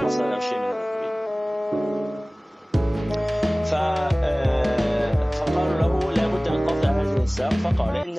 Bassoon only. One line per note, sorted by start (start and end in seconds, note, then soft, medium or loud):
0.04 0.73 B3 loud
0.72 1.28 A3 loud
1.26 2.27 G#3 medium
3.10 3.74 G#3 loud
3.79 4.10 F#3 loud
4.12 4.48 E3 medium
4.47 4.82 D3 medium
4.81 5.11 C#3 medium
5.10 5.17 E3 medium
5.15 5.51 D3 medium
5.49 5.85 D#3 loud
5.83 6.16 C#3 medium
6.18 6.53 C#3 medium
6.51 6.87 D#3 medium
6.86 7.19 G3 medium
7.88 8.04 D4 loud